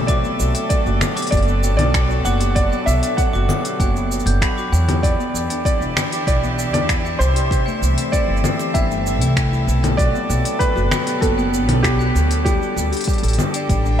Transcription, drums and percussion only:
0.08 kick loud
0.08 open hi-hat soft
0.08 cabasa soft
0.24 cabasa soft
0.40 cabasa medium
0.55 open hi-hat medium
0.55 cabasa soft
0.70 kick loud
0.70 open hi-hat soft
0.70 cabasa soft
0.87 cabasa soft
1.01 finger snap medium
1.01 low conga medium
1.01 cabasa medium
1.17 open hi-hat medium
1.17 cabasa soft
1.22 open hi-hat soft
1.27 open hi-hat soft
1.32 kick loud
1.32 open hi-hat soft
1.32 cabasa soft
1.37 open hi-hat soft
1.42 open hi-hat soft
1.48 cabasa soft
1.63 cabasa medium
1.79 open hi-hat medium
1.79 low conga medium
1.79 cabasa soft
1.94 finger snap medium
1.94 kick loud
1.94 open hi-hat soft
1.94 cabasa soft
2.10 cabasa soft
2.25 cabasa medium
2.41 open hi-hat medium
2.41 cabasa soft
2.56 kick loud
2.56 open hi-hat soft
2.56 cabasa soft
2.72 cabasa soft
2.88 cabasa medium
3.03 open hi-hat medium
3.03 cabasa soft
3.18 kick loud
3.18 open hi-hat soft
3.18 cabasa soft
3.35 cabasa soft
3.49 low conga medium
3.49 cabasa medium
3.65 open hi-hat medium
3.65 cabasa soft
3.80 kick loud
3.80 open hi-hat soft
3.80 cabasa soft
3.96 cabasa soft
4.12 cabasa medium
4.19 cabasa soft
4.27 open hi-hat medium
4.42 finger snap medium
4.42 kick loud
4.42 open hi-hat soft
4.42 cabasa soft
4.58 cabasa soft
4.74 cabasa medium
4.89 open hi-hat medium
4.89 low conga medium
4.89 cabasa soft
5.03 kick loud
5.03 open hi-hat soft
5.03 cabasa soft
5.20 cabasa soft
5.35 cabasa medium
5.50 open hi-hat medium
5.50 cabasa soft
5.65 kick loud
5.65 open hi-hat soft
5.65 cabasa soft
5.82 cabasa soft
5.97 finger snap medium
5.97 low conga medium
5.97 cabasa medium
6.12 open hi-hat medium
6.12 cabasa soft
6.27 kick loud
6.27 open hi-hat soft
6.27 cabasa soft
6.44 cabasa soft
6.59 cabasa medium
6.74 open hi-hat soft
6.74 low conga medium
6.74 cabasa soft
6.89 finger snap medium
6.89 kick loud
6.89 open hi-hat soft
6.89 cabasa soft
7.06 cabasa soft
7.21 cabasa medium
7.36 open hi-hat medium
7.36 cabasa soft
7.51 kick loud
7.51 open hi-hat soft
7.51 cabasa soft
7.68 cabasa soft
7.83 cabasa medium
7.98 open hi-hat medium
7.98 cabasa soft
8.13 kick medium
8.13 open hi-hat soft
8.13 cabasa soft
8.37 cabasa soft
8.44 low conga medium
8.44 cabasa medium
8.59 open hi-hat medium
8.59 cabasa soft
8.75 kick loud
8.75 open hi-hat soft
8.75 cabasa soft
8.91 cabasa soft
9.07 cabasa medium
9.21 open hi-hat medium
9.21 cabasa soft
9.37 finger snap medium
9.37 kick loud
9.37 open hi-hat soft
9.37 cabasa soft
9.53 cabasa soft
9.69 cabasa medium
9.84 open hi-hat medium
9.84 low conga medium
9.84 cabasa soft
9.98 kick loud
9.98 open hi-hat soft
9.98 cabasa soft
10.15 cabasa soft
10.30 cabasa medium
10.45 open hi-hat medium
10.45 cabasa soft
10.60 kick loud
10.60 open hi-hat soft
10.60 cabasa soft
10.77 cabasa soft
10.91 finger snap medium
10.91 low conga medium
10.91 cabasa medium
11.07 open hi-hat medium
11.07 cabasa soft
11.22 kick loud
11.22 open hi-hat soft
11.22 cabasa soft
11.39 cabasa soft
11.54 cabasa medium
11.69 open hi-hat medium
11.69 low conga medium
11.69 cabasa soft
11.84 finger snap medium
11.84 kick loud
11.84 open hi-hat soft
11.84 cabasa soft
12.00 cabasa soft
12.16 cabasa medium
12.31 open hi-hat medium
12.31 cabasa soft
12.46 kick loud
12.46 open hi-hat soft
12.46 cabasa soft
12.63 cabasa soft
12.78 cabasa medium
12.93 open hi-hat soft
12.93 cabasa soft
12.97 open hi-hat soft
13.01 open hi-hat soft
13.04 kick loud
13.04 open hi-hat soft
13.09 cabasa soft
13.13 open hi-hat soft
13.18 open hi-hat soft
13.23 open hi-hat soft
13.23 cabasa soft
13.28 open hi-hat soft
13.33 open hi-hat soft
13.39 low conga medium
13.39 cabasa medium
13.54 open hi-hat medium
13.54 cabasa soft
13.69 kick loud
13.69 open hi-hat soft
13.69 cabasa soft
13.86 cabasa soft

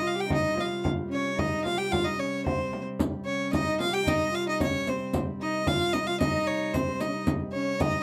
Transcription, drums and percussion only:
0.30 frame drum medium
0.57 frame drum medium
0.85 frame drum medium
1.39 frame drum medium
1.66 frame drum medium
1.93 frame drum medium
2.46 frame drum medium
2.73 frame drum medium
2.99 riq medium
2.99 frame drum medium
3.53 riq medium
3.53 frame drum medium
3.80 riq soft
3.80 frame drum medium
4.07 riq medium
4.07 frame drum medium
4.60 riq medium
4.60 frame drum medium
4.87 riq soft
4.87 frame drum medium
5.13 riq medium
5.13 frame drum medium
5.67 riq medium
5.67 frame drum medium
5.94 riq soft
5.94 frame drum medium
6.21 riq medium
6.21 frame drum medium
6.47 riq soft
6.74 riq medium
6.74 frame drum medium
7.00 riq soft
7.00 frame drum medium
7.27 riq medium
7.27 frame drum medium
7.80 riq medium
7.80 frame drum medium

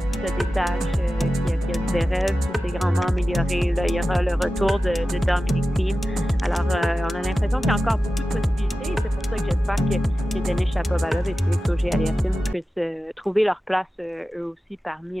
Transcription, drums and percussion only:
0.00 shaker soft
0.13 closed hi-hat medium
0.13 high conga medium
0.27 shaker medium
0.40 kick loud
0.40 cross-stick loud
0.40 shaker medium
0.54 shaker soft
0.67 closed hi-hat medium
0.81 mid tom medium
0.81 shaker medium
0.94 kick loud
0.94 shaker soft
1.08 high conga medium
1.08 shaker soft
1.21 closed hi-hat medium
1.21 mid tom medium
1.34 shaker medium
1.47 kick loud
1.47 shaker medium
1.61 shaker soft
1.74 closed hi-hat medium
1.74 high conga medium
1.88 mid tom loud
1.88 high conga medium
1.88 shaker medium
2.01 kick loud
2.01 shaker medium
2.15 shaker soft
2.28 closed hi-hat medium
2.42 shaker medium
2.54 kick loud
2.54 cross-stick loud
2.54 shaker medium
2.68 shaker soft
2.81 closed hi-hat medium
2.95 shaker medium
3.08 kick loud
3.08 shaker medium
3.22 shaker soft
3.35 closed hi-hat medium
3.35 mid tom medium
3.49 shaker medium
3.62 kick loud
3.62 shaker medium
3.76 shaker soft
3.88 closed hi-hat medium
3.88 high conga medium
4.02 mid tom loud
4.02 high conga medium
4.02 shaker medium
4.15 kick loud
4.15 shaker medium
4.29 shaker soft
4.42 closed hi-hat medium
4.42 high conga medium
4.56 shaker medium
4.69 kick loud
4.69 cross-stick loud
4.69 shaker medium
4.83 shaker soft
4.95 closed hi-hat medium
5.09 mid tom medium
5.09 shaker medium
5.22 kick loud
5.22 shaker medium
5.36 high conga medium
5.36 shaker soft
5.49 closed hi-hat medium
5.49 mid tom medium
5.63 shaker medium
5.76 kick loud
5.76 shaker medium
5.90 shaker soft
6.03 closed hi-hat medium
6.03 high conga medium
6.16 mid tom loud
6.16 high conga medium
6.16 shaker medium
6.29 kick loud
6.29 shaker medium
6.43 shaker soft
6.56 closed hi-hat medium
6.70 shaker medium
6.83 kick loud
6.83 cross-stick loud
6.83 shaker medium
6.97 shaker soft
7.10 closed hi-hat medium
7.24 shaker medium
7.37 kick loud
7.37 shaker medium
7.50 shaker soft
7.63 closed hi-hat medium
7.63 mid tom medium
7.77 shaker medium
7.90 kick loud
7.90 shaker medium
8.04 shaker soft
8.17 closed hi-hat medium
8.17 high conga medium
8.31 mid tom loud
8.31 high conga medium
8.31 shaker medium
8.44 kick loud
8.44 shaker medium
8.58 shaker soft
8.70 closed hi-hat medium
8.70 high conga medium
8.84 shaker medium
8.97 kick loud
8.97 cross-stick medium
8.97 shaker medium
9.11 shaker soft
9.24 closed hi-hat medium
9.38 mid tom medium
9.38 shaker medium
9.51 kick loud
9.51 shaker medium
9.65 high conga medium
9.65 shaker soft
9.78 closed hi-hat medium
9.78 mid tom medium
9.91 shaker medium
10.04 kick loud
10.04 shaker soft
10.18 shaker soft
10.31 closed hi-hat medium
10.31 high conga medium
10.45 mid tom medium
10.45 high conga medium
10.45 shaker medium
10.58 kick loud
10.58 shaker medium
10.72 shaker soft
10.85 closed hi-hat medium
10.99 shaker medium
11.12 kick loud
11.12 cross-stick medium
11.12 shaker medium
11.25 shaker soft
11.38 closed hi-hat medium
11.52 shaker medium
11.65 kick loud
11.65 shaker soft
11.79 shaker soft
11.92 closed hi-hat medium
11.92 mid tom medium
12.06 shaker medium
12.19 kick loud
12.19 shaker soft
12.33 shaker soft
12.46 closed hi-hat medium
12.46 high conga medium

